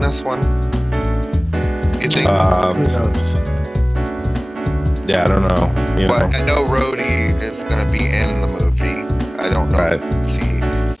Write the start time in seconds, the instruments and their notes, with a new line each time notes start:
Already playing: grand piano A3 C#4 D4 F#4 G#4 C#5
0.01 kick, closed hi-hat
0.12 closed hi-hat
0.31 grand piano A3 C#4 D4 F#4
0.42 fingered electric bass B1, kick, closed hi-hat
0.63 closed hi-hat
0.73 fingered electric bass B1, snare, clap, closed hi-hat
0.92 grand piano A3 C#4 D4 A4
1.03 fingered electric bass A1, closed hi-hat
1.23 closed hi-hat
1.33 fingered electric bass E2, kick, closed hi-hat
1.53 grand piano G#3 B3 D4 F#4
1.63 kick, closed hi-hat
1.83 fingered electric bass E2, kick, closed hi-hat
1.94 snare, clap, closed hi-hat
2.13 grand piano G#3 B3 D4 F#4
2.24 fingered electric bass F#2, closed hi-hat
2.43 kick, closed hi-hat
2.54 closed hi-hat
2.74 grand piano G#3 B3 D4 F#4
2.84 fingered electric bass E2, closed hi-hat
3.04 kick, closed hi-hat
3.15 fingered electric bass E2, grand piano F#4 B4, snare, clap, closed hi-hat
3.34 grand piano G#4 D5, kick
3.45 fingered electric bass D2, grand piano G#4 C#5, closed hi-hat
3.65 grand piano F#4 B4, closed hi-hat
3.75 fingered electric bass B1, kick, closed hi-hat
3.95 grand piano A3 C#4 D4 F#4
4.05 closed hi-hat
4.24 fingered electric bass B1, kick, closed hi-hat
4.36 snare, clap, closed hi-hat
4.55 grand piano A3 C#4 D4 F#4
4.66 fingered electric bass D2, kick, closed hi-hat
4.86 kick, closed hi-hat
4.96 closed hi-hat
5.15 grand piano A3 C#4 D4 F#4
5.27 fingered electric bass B1, kick, closed hi-hat
5.46 closed hi-hat
5.57 fingered electric bass B1, snare, clap, closed hi-hat
5.76 grand piano A3 C#4 D4 F#4
5.87 fingered electric bass A1, closed hi-hat
6.06 closed hi-hat
6.17 fingered electric bass C#2, kick, closed hi-hat
6.37 grand piano B3 C#4 E4 G#4
6.47 kick, closed hi-hat
6.67 fingered electric bass C#2, kick, closed hi-hat
6.78 snare, clap, closed hi-hat
6.98 grand piano B3 C#4 E4 G#4
7.08 fingered electric bass E2, snare, closed hi-hat
7.28 kick, closed hi-hat
7.39 closed hi-hat
7.58 grand piano B3 C#4 E4 A4
7.66 fingered electric bass C#2, grand piano B4, closed hi-hat
7.89 kick, closed hi-hat
7.99 fingered electric bass C#2, snare, clap, closed hi-hat
8.19 grand piano B3 C#4 E4 G#4, kick
8.30 fingered electric bass B1, closed hi-hat
8.49 closed hi-hat
8.59 fingered electric bass B1, kick, closed hi-hat
8.80 grand piano A3 C#4 D4 F#4
8.90 closed hi-hat
9.10 fingered electric bass B1, kick, closed hi-hat
9.20 snare, clap, closed hi-hat
9.40 grand piano A3 C#4 D4 F#4
9.50 fingered electric bass D2, kick, closed hi-hat
9.71 kick, closed hi-hat
9.81 closed hi-hat
10.01 grand piano A3 C#4 D4 F#4
10.11 fingered electric bass B1, kick, closed hi-hat
10.31 closed hi-hat
10.42 fingered electric bass B1, snare, clap, closed hi-hat
10.61 grand piano A3 C#4 D4 F#4
10.72 fingered electric bass A1, closed hi-hat
10.92 closed hi-hat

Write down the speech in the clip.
this one? You think? Who Um, knows? yeah, I don't know. You know, But I know Rhodey is going to be in the movie. I don't know Right. if we'll see